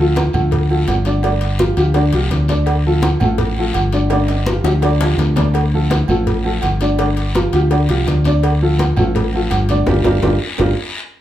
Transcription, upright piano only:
0.00 0.29 F3 medium
0.00 0.29 F4 medium
0.00 0.29 A4 medium
0.35 0.64 F3 medium
0.35 0.64 F4 medium
0.35 0.64 A4 medium
0.70 0.99 F3 medium
0.70 0.99 F4 medium
0.70 1.00 A4 medium
1.06 1.21 D3 medium
1.06 1.21 D4 medium
1.06 1.21 D5 medium
1.24 1.53 D3 medium
1.24 1.53 D4 medium
1.24 1.53 D5 medium
1.59 1.74 F3 medium
1.59 1.74 F4 medium
1.59 1.74 G4 medium
1.78 1.92 F3 medium
1.78 1.92 F4 medium
1.78 1.93 G4 medium
1.96 2.10 D3 medium
1.96 2.10 D4 medium
1.96 2.10 D5 medium
2.13 2.43 F3 medium
2.13 2.43 F4 medium
2.13 2.43 G4 medium
2.49 2.79 D3 medium
2.49 2.79 D4 medium
2.49 2.79 D5 medium
2.86 3.15 F3 medium
2.86 3.15 F4 medium
2.86 3.16 A4 medium
3.22 3.51 F3 medium
3.22 3.51 F4 medium
3.22 3.52 A4 medium
3.59 3.87 F3 medium
3.59 3.88 F4 medium
3.59 3.88 A4 medium
3.93 4.08 D3 medium
3.93 4.08 D4 medium
3.93 4.09 D5 medium
4.12 4.41 D3 medium
4.12 4.41 D4 medium
4.12 4.41 D5 medium
4.48 4.63 F3 medium
4.48 4.63 F4 medium
4.48 4.63 G4 medium
4.67 4.81 F3 medium
4.67 4.81 F4 medium
4.67 4.81 G4 medium
4.84 4.98 D3 medium
4.84 4.99 D4 medium
4.84 4.98 D5 medium
5.03 5.32 F3 medium
5.03 5.32 F4 medium
5.03 5.32 G4 medium
5.37 5.67 D3 medium
5.37 5.67 D4 medium
5.37 5.67 D5 medium
5.74 6.03 F3 medium
5.74 6.03 F4 medium
5.74 6.03 A4 medium
6.09 6.39 F3 medium
6.09 6.39 F4 medium
6.09 6.39 A4 medium
6.45 6.74 F3 medium
6.45 6.75 F4 medium
6.45 6.75 A4 medium
6.81 6.96 D3 medium
6.81 6.96 D4 medium
6.81 6.96 D5 medium
7.00 7.29 D3 medium
7.00 7.29 D4 medium
7.00 7.29 D5 medium
7.35 7.50 F3 medium
7.35 7.50 F4 medium
7.35 7.50 G4 medium
7.54 7.68 F3 medium
7.54 7.68 F4 medium
7.54 7.69 G4 medium
7.72 7.86 D3 medium
7.72 7.86 D4 medium
7.72 7.87 D5 medium
7.90 8.19 F3 medium
7.90 8.19 F4 medium
7.90 8.19 G4 medium
8.26 8.55 D3 medium
8.26 8.56 D4 medium
8.26 8.56 D5 medium
8.62 8.92 F3 medium
8.62 8.91 F4 medium
8.62 8.92 A4 medium
8.98 9.28 F3 medium
8.98 9.28 F4 medium
8.98 9.28 A4 medium
9.35 9.64 F3 medium
9.35 9.64 F4 medium
9.35 9.64 A4 medium
9.71 9.85 D3 medium
9.71 9.85 D4 medium
9.71 9.85 D5 medium
9.88 10.00 D4 loud
9.88 10.00 F4 medium
9.88 10.00 G4 medium
10.06 10.17 D4 loud
10.06 10.17 F4 loud
10.06 10.17 G4 loud
10.24 10.35 D4 loud
10.24 10.35 F4 loud
10.24 10.35 G4 medium
10.60 10.71 D4 medium
10.60 10.71 F4 loud
10.60 10.71 G4 medium

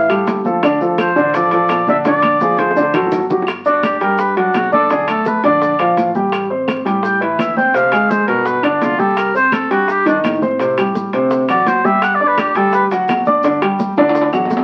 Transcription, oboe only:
0.00 0.42 F5 medium
1.00 1.37 C5 medium
1.35 1.88 D5 loud
1.89 1.97 E5 loud
2.07 2.61 D5 loud
2.59 3.12 C5 medium
3.66 3.86 F#4 medium
3.84 4.01 G4 medium
4.03 4.22 A#4 medium
4.20 4.37 B4 medium
4.38 4.58 D4 medium
4.57 4.73 F#4 medium
4.73 4.93 A4 loud
4.92 5.09 G#4 medium
5.10 5.29 A4 medium
5.28 5.44 B4 medium
5.45 5.94 D5 loud
7.05 7.21 G5 medium
7.22 7.42 B4 medium
7.40 7.57 E5 medium
7.57 7.77 G5 loud
7.75 8.12 F5 loud
8.11 8.27 C5 medium
8.27 8.47 A#4 loud
8.46 8.65 B4 medium
8.64 8.85 D4 medium
8.84 9.01 F4 medium
9.00 9.20 A4 medium
9.18 9.35 A#4 medium
9.36 9.55 C5 loud
9.54 9.71 A4 medium
9.72 9.92 F#4 loud
9.91 10.07 G4 loud
10.08 10.18 D4 medium
11.50 11.69 D5 loud
11.68 11.87 C5 loud
11.86 12.05 E5 loud
12.03 12.16 F#5 loud
12.15 12.29 D5 medium
12.28 12.41 B4 medium
12.40 12.58 G4 medium
12.57 12.74 A4 medium
12.74 12.85 B4 medium

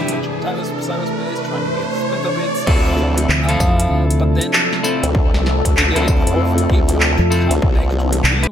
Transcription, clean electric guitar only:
0.00 0.18 D4 medium
0.00 0.18 E4 medium
0.00 0.18 G4 medium
0.00 0.17 B4 medium
2.67 3.41 C4 loud
2.67 3.41 E4 medium
2.67 3.41 F4 loud
2.67 3.41 A4 loud
3.48 4.81 C4 medium
3.48 4.81 E4 medium
3.48 4.81 F4 medium
3.48 4.81 A4 medium
4.83 5.05 C4 medium
4.83 5.05 E4 medium
4.83 5.05 F4 medium
4.83 5.05 A4 medium
5.95 7.28 C4 medium
5.95 7.28 E4 medium
5.95 7.28 F4 medium
5.95 7.28 A4 medium
7.30 7.52 C4 medium
7.30 7.52 E4 medium
7.30 7.52 F4 medium
7.30 7.52 A4 medium
8.43 8.47 D4 medium
8.43 8.47 E4 medium
8.43 8.47 G4 medium
8.43 8.47 B4 medium

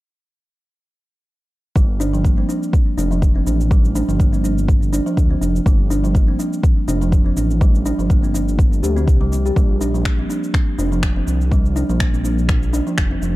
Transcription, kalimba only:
1.76 1.88 G3 medium
2.00 2.12 D4 loud
2.13 2.23 F3 loud
2.24 2.37 A#3 medium
2.38 2.44 C4 medium
2.49 2.61 D4 medium
2.98 3.10 D4 medium
3.11 3.21 F3 loud
3.36 3.41 C4 medium
3.47 3.59 D4 medium
3.71 3.83 G3 loud
3.95 4.07 D4 medium
4.09 4.19 F3 medium
4.20 4.32 A#3 medium
4.33 4.39 C4 medium
4.44 4.56 D4 medium
4.93 5.05 D4 medium
5.06 5.16 F3 medium
5.31 5.37 C4 medium
5.41 5.54 D4 medium
5.66 5.78 G3 loud
5.90 6.03 D4 loud
6.04 6.14 F3 medium
6.15 6.28 A#3 medium
6.28 6.34 C4 medium
6.39 6.51 D4 medium
6.88 7.00 D4 loud
7.01 7.11 F3 loud
7.26 7.32 C4 medium
7.37 7.49 D4 medium
7.61 7.73 G3 loud
7.86 7.98 D4 medium
7.99 8.09 F3 medium
8.10 8.23 A#3 medium
8.23 8.29 C4 medium
8.34 8.46 D4 medium
8.83 8.95 G4 medium
8.97 9.07 C4 loud
9.21 9.31 G3 loud
9.32 9.39 G3 medium
9.46 9.51 G4 medium
9.56 9.68 G3 loud
9.81 9.93 D4 medium
9.94 10.04 F3 medium
10.19 10.25 C4 medium
10.30 10.42 D4 medium
10.79 10.91 D4 medium
10.92 11.02 F3 medium
11.16 11.22 C4 medium
11.27 11.40 F3 medium
11.52 11.64 G3 loud
11.76 11.88 D4 loud
11.90 11.99 F3 loud
12.00 12.13 A#3 medium
12.14 12.20 C4 medium
12.25 12.37 D4 medium
12.73 12.85 D4 medium
12.87 12.97 F3 loud
13.11 13.17 C4 medium
13.22 13.35 F3 medium

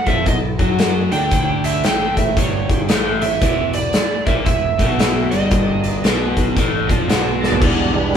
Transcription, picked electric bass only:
0.07 0.26 F2 medium
0.27 0.57 B1 medium
0.59 1.08 F#2 medium
1.13 1.81 D2 medium
1.85 2.34 A1 medium
2.37 2.86 G1 medium
2.90 3.21 A1 medium
3.24 3.41 A1 medium
3.42 3.73 E1 medium
3.76 3.94 E1 medium
4.27 4.46 A#1 medium
4.46 4.77 E1 medium
4.80 5.28 B1 medium
5.33 6.01 G1 medium
6.05 6.53 B1 medium
6.57 6.87 A1 medium
6.89 7.08 F2 medium
7.10 7.58 B1 medium
7.62 7.92 E1 medium
7.95 8.13 E1 medium

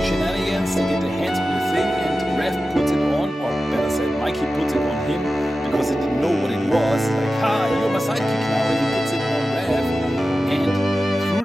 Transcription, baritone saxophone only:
0.00 0.23 F#2 medium
0.27 1.22 F#2 medium
1.27 1.73 F#2 medium
1.76 2.23 C#2 medium
2.26 2.72 C#2 medium
2.75 3.19 D2 medium
3.49 4.20 D2 medium
4.25 5.20 D2 medium
5.23 5.69 D2 medium
5.73 6.19 C#2 medium
6.22 6.68 G2 loud
6.71 7.41 A2 loud
7.45 7.89 A2 medium
8.19 9.14 A2 loud
9.19 9.69 A2 medium
9.68 10.13 E2 medium
10.17 10.63 F#2 medium
10.66 11.36 G2 medium

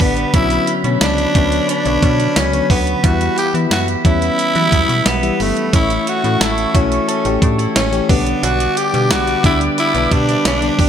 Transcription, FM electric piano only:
0.00 0.34 D3 medium
0.00 0.36 G3 medium
0.00 0.34 B3 medium
0.00 0.36 D4 medium
0.34 0.76 D3 medium
0.34 0.77 F#3 medium
0.34 0.77 B3 medium
0.34 0.77 C#4 medium
0.84 1.27 D3 medium
0.84 1.27 F#3 medium
0.84 1.27 B3 medium
0.84 1.28 C#4 medium
1.35 1.78 D3 medium
1.35 1.78 F#3 medium
1.35 1.78 B3 medium
1.35 1.78 C#5 medium
1.85 2.42 D3 medium
1.85 2.42 F#3 medium
1.85 2.42 B3 medium
1.85 2.43 C#5 medium
2.53 2.95 D3 medium
2.53 2.96 F#3 medium
2.53 2.96 B3 medium
2.53 2.96 C#5 medium
3.03 3.46 E3 medium
3.03 3.46 G3 medium
3.03 3.46 B3 medium
3.03 3.47 E4 medium
3.54 3.97 E3 medium
3.54 3.97 G3 medium
3.54 3.97 B3 medium
3.54 3.97 E4 medium
4.04 4.47 E3 medium
4.04 4.47 G3 medium
4.04 4.47 B3 medium
4.04 4.48 C#4 medium
4.55 5.12 E3 medium
4.55 4.62 F#3 medium
4.55 5.12 B3 medium
4.55 5.12 E4 medium
4.62 5.15 G3 medium
5.23 5.65 E3 medium
5.23 5.65 G3 medium
5.23 5.66 B3 medium
5.23 5.66 E4 medium
5.73 6.16 E3 medium
5.73 6.16 A3 medium
5.73 6.16 C#4 medium
5.73 6.16 E4 medium
6.23 6.66 E3 medium
6.23 6.66 A3 medium
6.23 6.67 C#4 medium
6.23 6.67 E4 medium
6.74 7.17 E3 medium
6.74 7.17 A3 medium
6.74 7.17 C#4 medium
6.74 7.17 F#4 medium
7.25 7.82 E3 medium
7.25 7.82 A3 medium
7.25 7.82 C#4 medium
7.25 7.82 G4 medium
7.92 8.09 E3 medium
7.92 8.09 A3 medium
7.92 8.09 C#4 medium
7.92 8.10 G4 medium
8.09 8.80 D3 medium
8.09 8.80 G3 medium
8.09 8.80 B3 medium
8.09 8.81 D4 medium
8.93 9.36 D3 medium
8.93 9.36 G3 medium
8.93 9.36 B3 medium
8.93 9.36 D4 medium
9.44 9.86 D3 medium
9.44 9.87 G3 medium
9.44 9.87 B3 medium
9.44 9.87 D4 medium
9.94 10.51 D3 medium
9.94 10.51 G3 medium
9.94 10.51 B3 medium
9.94 10.52 D4 medium
10.61 10.88 D3 medium
10.61 10.88 G3 medium
10.61 10.88 B3 medium
10.61 10.88 D4 medium

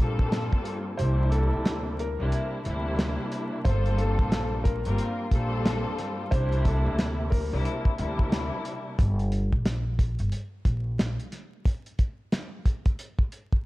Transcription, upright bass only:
0.00 0.48 A#1 medium
0.99 1.49 C2 loud
1.53 2.15 D2 medium
2.20 2.31 C2 medium
2.66 3.15 D2 medium
3.66 4.15 G1 loud
4.19 4.82 A#1 medium
4.86 4.98 G1 medium
5.32 5.82 A#1 medium
6.32 6.82 C2 loud
6.86 7.49 D2 medium
7.53 7.64 C2 medium
7.99 8.49 D2 medium
8.99 9.49 G1 loud
10.20 10.31 G1 medium
10.66 11.15 A#1 medium

